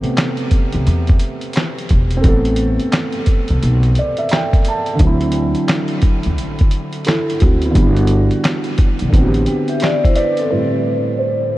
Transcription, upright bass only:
0.74 C2
0.87 E2
1.91 E1
2.25 A1
3.50 C2
3.63 B1
5.00 D2
6.26 E2
6.39 A1
7.43 D2
7.76 G1
9.02 B1
9.13 A1

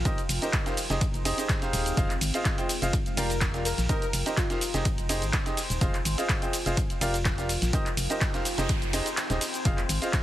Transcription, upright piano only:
0.05 D#4 G4 A#4 C5 D#5
0.42 D#4 G4 A#4 C5 D#5
0.66 D#4 G4 A#4 C5 F5
0.90 D#4 G4 G#4 C5 D#5
1.25 D#4 G4 G#4 C5 D#5
1.38 D#4 G4 G#4 C5 D#5
1.62 D#4 G4 G#4 C5 F5
1.97 F4 G#4 C5 D#5 F5
2.34 F4 G#4 C5 D#5 F5
2.58 F4 G#4 C5 D#5 G5
2.82 F4 G#4 C5 D#5 F5
3.17 F4 G4 A#4 D5 F5
3.54 F4 G4 A#4 D5 F5
3.89 D#4 G4 A#4 C5 D#5
4.26 D#4 G4 A#4 C5 D#5
4.50 D#4 G4 A#4 C5 F5
4.74 D#4 G4 G#4 C5 D#5
5.09 D#4 G4 G#4 C5 D#5
5.46 D#4 G4 G#4 C5 D#5
5.81 F4 G#4 C5 D#5 F5
6.18 F4 G#4 C5 D#5 F5
6.42 F4 G#4 C5 D#5 G5
6.66 F4 G#4 C5 D#5 F5
7.01 F4 G4 A#4 D5 F5
7.38 F4 G4 A#4 D5 F5
7.73 D#4 G4 A#4 C5 D#5
8.10 D#4 G4 A#4 C5 D#5
8.34 D#4 G4 A#4 C5 F5
8.58 D#4 G4 G#4 C5 D#5
8.93 D#4 G4 G#4 C5 D#5
9.30 D#4 G4 G#4 C5 D#5
9.65 F4 G#4 C5 D#5 F5
10.02 F4 G#4 C5 D#5 F5

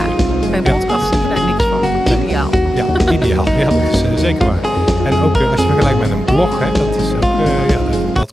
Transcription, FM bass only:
Already playing: G#1
0.19 C2
0.43 F1
0.66 F#1
1.01 F#1
1.13 F#1
1.36 F#1
1.83 F#1
2.07 A#1
2.30 C#2
2.54 D#2
2.89 D#2
3.00 D#2
3.24 D#2
3.71 D#2
3.94 F#2
4.18 D#2
4.41 F2
4.76 F2
4.88 F2
5.11 F2
5.58 F2
5.82 G#2
6.05 F#1
6.29 G#1
6.64 G#1
6.75 G#1
6.99 G#1
7.46 G#1
7.69 C2
7.93 F1
8.16 F#1

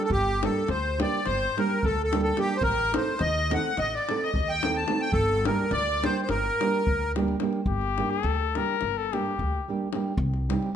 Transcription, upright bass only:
0.11 G1
0.69 D2
1.27 G1
1.84 D2
2.62 A1
3.21 D#2
3.78 A1
4.35 D#2
5.13 G1
5.71 D2
6.29 G1
6.87 D2
7.66 G1
8.24 D2
8.82 G1
9.39 D2
10.17 C2

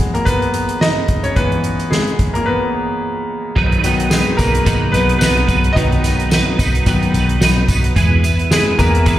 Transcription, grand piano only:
Already playing: E3 F#3 G#3 B3 F#4 G#4
0.14 A#3 A#4
0.25 B3 B4
0.81 D#4 D#5
1.23 C#4 C#5
1.36 E3 G#3 B3 B4
1.91 G#3 G#4
2.34 A#3 A#4
2.46 B3 B4
3.84 D#3 F#3 B3
4.10 G#3 G#4
4.37 A#3 A#4
4.92 B3 B4
5.18 B3 B4
5.73 D#3 F#3 B3 D#5
5.77 D#4
6.86 D#3 F#3 B3
8.51 G#3 G#4
8.78 E3 G#3 A#3 B3 A#4

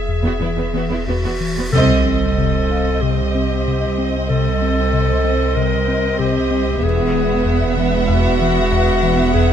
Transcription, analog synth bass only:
0.08 E2
0.42 E3
0.74 E3
1.08 E2
1.41 E3
1.73 C3
2.06 C4
2.38 C3
2.70 C4
3.02 C3
3.35 C4
3.67 C3
3.98 C4
4.30 C3
4.62 C4
4.93 C3
5.25 C4
5.56 C3
5.88 C4
6.19 C3
6.51 C4
6.82 E2
7.13 E3
7.45 E2
7.77 E3
8.09 E2
8.41 E3
8.72 E2
9.03 E3
9.35 E2

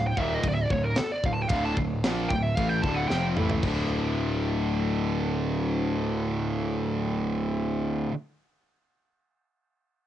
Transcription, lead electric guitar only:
0.07 G5
0.20 E5
0.34 D#5
0.48 D5
0.54 E5
0.64 D5
0.71 C#5
0.83 A#4
0.98 A4
1.12 D5
1.25 F5
1.33 A5
1.42 G5
1.49 F5
1.65 A5
2.29 G5
2.43 E5
2.57 F5
2.69 G5
2.82 A5
2.94 F#5
3.08 G5

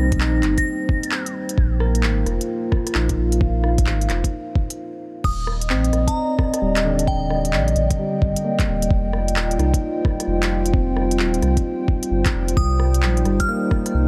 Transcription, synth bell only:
Already playing: A#6
0.58 A#6
5.25 D#6
6.07 A#5
7.08 G5
12.57 D#6
13.40 F6
13.49 F6

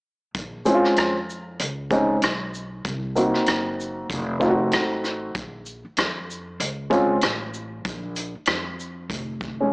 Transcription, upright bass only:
0.35 A#1
0.84 muted upright bass stroke
0.97 F2
1.60 C#2
2.22 B1
2.85 C2
3.34 muted upright bass stroke
3.48 F#1
4.10 F1
4.73 A1
5.35 A#1
5.85 muted upright bass stroke
5.98 F2
6.60 C#2
7.23 A1
7.85 A#1
8.35 muted upright bass stroke
8.48 F2
9.10 F1

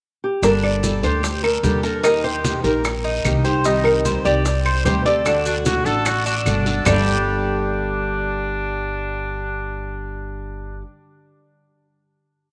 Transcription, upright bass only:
0.42 G1
1.03 D2
1.63 D#2
2.64 A#1
3.25 C2
4.25 C2
4.85 D2
5.85 A1
6.45 G1
6.85 G1

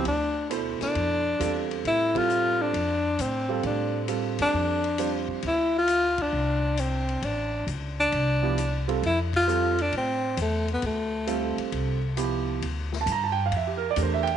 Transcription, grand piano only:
0.50 B2 E4 A4 C5
1.39 G3 C4 F4 A4
2.15 G3 C4 F4 A4
3.49 G3 C4 F4 A4
4.08 G3 C4 F4 A4
4.98 G3 C4 F4 C5
8.42 F3 B3 E4 G4
8.88 G3 C4 F4 A4
9.47 G3 C4 F4 A4
11.27 G3 C4 F4 A4
12.17 F3 B3 E4 G4
13.01 A5
13.12 A#5
13.24 A5
13.32 G5
13.46 F5
13.57 E5
13.67 G4
13.77 A#4
13.91 D5
13.96 A3 D4 G4 A#4
14.03 C5
14.14 E5
14.23 G5

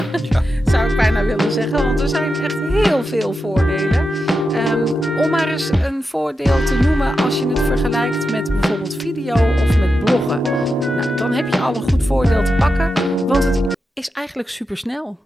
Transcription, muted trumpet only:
0.69 G4
1.78 C5
2.14 A#4
2.71 A#4
3.58 G4
4.67 C5
5.03 A#4
5.60 G4
6.48 G4
7.57 C5
7.92 A#4
8.50 A#4
9.38 G#4
10.46 C#5
10.82 B4
11.38 G#4
12.27 F#4
13.35 C5
13.70 A#4

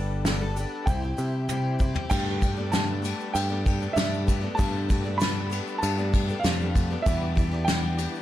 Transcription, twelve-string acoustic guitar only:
Already playing: G2 D3 G3 B3 D4 A4
0.26 G2 D3 G3 B3 D4 A4
0.40 G3 B3 D4 A4
0.56 G3 B3 D4 A4
0.87 C3 G3 C4 E4 G4
1.02 C4 E4 G4
1.17 G3 C4 E4 G4
1.49 C3 G3 C4 E4 G4
1.79 G3 C4 E4 G4
1.94 C4 E4 G4
2.09 G2 D3 A3 B3 D4 G4
2.41 A3 B3 D4 G4
2.57 A3 B3 D4 G4
2.72 G2 D3 A3 B3 D4 G4
3.02 A3 B3 D4 G4
3.49 A3 B3 D4 G4
3.80 A3 B3 D4 G4
3.96 G2 D3 A3 B3 D4 G4
4.27 A3 B3 D4 G4
4.41 A3 B3 D4 G4
4.57 G2 D3 A3 B3 D4 G4
4.89 A3 B3 D4 G4
5.04 A3 B3 D4 G4
5.19 G2 D3 A3 B3 D4 G4
5.50 A3 B3 D4 G4
5.97 A3 B3 D4 G4
6.27 A3 B3 D4 G4
6.43 G2 D3 A3 B3 D4 G4
6.75 A3 B3 D4 G4
6.90 A3 B3 D4 G4
7.06 E3 G3 B3 D4 G4
7.35 G3 B3 D4 G4
7.51 B3 D4 G4
7.67 E3 G3 B3 D4 G4
7.98 G3 B3 D4 G4

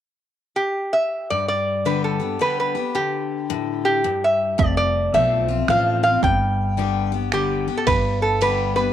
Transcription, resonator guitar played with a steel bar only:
0.56 G4
0.93 E5
1.30 D5
1.48 D5
1.86 B4
2.04 A4
2.41 B4
2.60 B4
2.95 G4
3.85 G4
4.24 E5
4.59 D5
4.77 D5
5.14 E5
5.70 F5
6.03 F5
6.24 G5
7.33 G4
7.77 A4
7.87 B4
8.22 A4
8.42 B4
8.76 B4

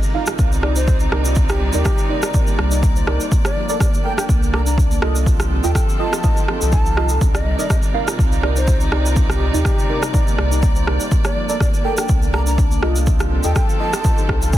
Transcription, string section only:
Already playing: C3 G3 D#4 D5
3.32 A#3
5.26 F3 C4 G4 A4
7.22 C3 G3 D#4 D5
11.12 A#3
13.07 F3 C4 G4 A4

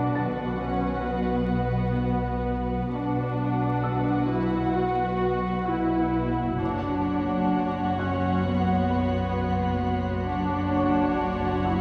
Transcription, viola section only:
Already playing: D4
0.60 C#4
1.06 B3
2.90 D4
4.28 E4
4.74 F#4
5.67 E4
6.60 D4
7.98 C#4
8.44 B3
10.30 D4
11.67 E4

